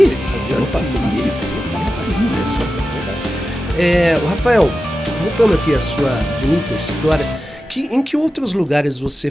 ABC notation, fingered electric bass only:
X:1
M:4/4
L:1/8
Q:1/4=132
K:F
V:1 name="Fingered electric bass" clef=bass
C,, C,, C,, C,, C,, C,, G,,, E,, | F,,, F,,, F,,, B,,, D,, F,,, F,,, F,,, | _E,, E,, E,, E,, E,, E,, B,,, B,,, | B,,, B,,, B,,, D,, G,, B,,, B,,, C,, |
z8 |]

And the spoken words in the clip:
siri? de Siri. Opa, siri. Siri, rapaz. não tem lembro, não. Verdade. É, o Rafael, voltando aqui à sua bonita história, que, em que outros lugares você